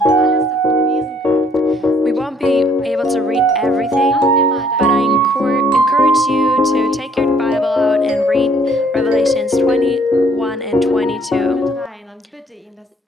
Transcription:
X:1
M:4/4
L:1/16
Q:1/4=101
K:Db
V:1 name="Vibraphone"
g6 z8 z2 | d4 f2 g f3 a2 b4 | d'6 c'8 z2 | z2 e4 d4 c2 B d c2- |
c B4 z8 z3 |]
V:2 name="Reed electric piano"
[EGBd]2 z2 [EGBc]2 z2 [EGBd]2 [EGBd]2 [EGBd]2 z2 | [DGBd]2 z2 [DGBd]2 z2 [DGBd]2 [DGBd]2 [DGBd]2 z2 | [A,DFAd]2 z2 [A,DFAd]2 z2 [CEAc]2 [CEAc]2 [CEAc]2 z2 | [DFAc]2 z2 [DFAc]2 z2 [DFAc]2 z2 [DFAc]2 z2 |
[DFGB]2 z2 [DFGB]2 z2 [DFGB]2 b2 [DFGdg]2 d2 |]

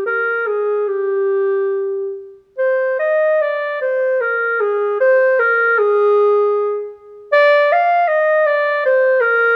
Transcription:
X:1
M:3/4
L:1/8
Q:1/4=76
K:Ablyd
V:1 name="Clarinet"
B A G3 z | c e d c B A | c B A3 z | d f e d c B |]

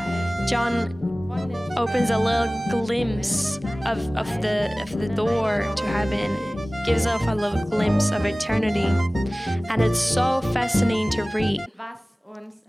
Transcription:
X:1
M:3/4
L:1/16
Q:1/4=185
K:Cm
V:1 name="Bandoneon"
f8- f2 z2 | z4 =e2 d2 ^f2 g2- | g8- g2 z2 | z4 e/2 d/2 e d2 f2 g2 |
z4 a2 ^f2 =a2 =b2 | z4 d2 =B2 d2 c2- | c8 d2 f2- | [K:Eb] f2 c'2 b2 a2 g2 f2 |
e8 d2 f2- | f2 c'2 b2 a2 g2 f2 | d8 d2 f2- | f2 c'2 b2 a2 g2 f2 |]
V:2 name="Grand piano" clef=bass
[F,,F,A,CG]4 [C,,C,F,A,CG]4 [F,,F,A,CG]4 | [^F,,D,^F,=A,^F]4 [F,,D,F,A,F]4 [F,,D,F,A,F]4 | [G,,,G,,D,G,=B,G]4 [D,,D,G,B,G]4 [G,,,G,,D,G,B,G]4 | [C,,C,D,G,CG]4 [G,,,G,,D,G,CG]4 [C,,C,D,G,CG]4 |
[D,,D,^F,=A,^F]4 [=A,,,=A,,D,F,A,F]4 [D,,D,F,A,F]4 | [G,,,G,,E,G,CG]4 [G,,,G,,D,G,=B,G]4 [D,,D,G,B,G]4 | [C,,C,E,CDG]4 [G,,,G,,E,CDG]4 [C,,C,E,CDG]4 | [K:Eb] [E,,E,F,B,F]2 z2 [B,,,B,,E,F,B,F]2 z2 [E,,E,F,B,F]2 z/2 F,,,/2 _G,,,/2 =G,,,/2 |
[A,,,A,,E,B,CA]2 z2 [E,,,E,,E,B,CA]2 z2 [A,,,A,,E,B,CA]2 z/2 D,,/2 E,,/2 _F,,/2 | [F,,F,A,CG]2 z2 [C,,C,F,A,CG]2 z2 [F,,F,A,CG]2 z2 | [B,,,B,,D,F,B,F]2 z2 [F,,,F,,D,F,B,F]2 z2 [B,,,B,,D,F,B,F]2 z2 | [G,,,G,,D,G,B,F]2 z2 [D,,D,G,B,F]2 z2 [G,,,G,,D,G,B,F]2 z2 |]
V:3 name="Double bass" clef=bass
F,,4 C,,4 F,,4 | ^F,,,4 F,,,4 F,,,4 | G,,,4 D,,4 G,,,4 | C,,4 G,,,4 C,,4 |
D,,4 =A,,,4 D,,4 | G,,,4 G,,,4 D,,4 | C,,4 G,,,4 C,,4 | [K:Eb] E,,2 z2 B,,,2 z2 E,,2 _G,,,2 |
A,,,2 z2 E,,2 z2 A,,,2 E,,2 | F,,2 z2 C,,2 z2 F,,2 z2 | B,,,2 z2 F,,,2 z2 B,,,2 z2 | G,,,2 z2 D,,2 z2 G,,,2 z2 |]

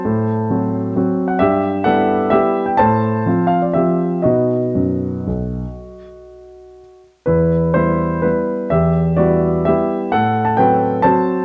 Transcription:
X:1
M:3/4
L:1/16
Q:1/4=126
K:Em
V:1 name="Grand piano"
[ca]8- [ca]3 f | [Ge]4 [Af]4 [Ge]3 g | [ca]6 =f d [Ge]4 | [F^d]12- |
[F^d]8- [Fd]2 z2 | [EB]4 [Ec]4 [EB]4 | [Ge]4 [Fd]4 [Ge]4 | [Af]3 a [Bg]4 [ca]4 |]
V:2 name="Grand piano"
A,,4 [F,CF]4 [F,CF]4 | G,,4 [G,B,E]4 [G,B,E]4 | A,,4 [=F,C=F]4 [F,CF]4 | [B,,B,^D]4 F,,4 B,,,4 |
z12 | E,,4 [G,B,]4 [G,B,]4 | E,,4 [G,B,E]4 [G,B,E]4 | A,,4 [F,CF]4 [F,CF]4 |]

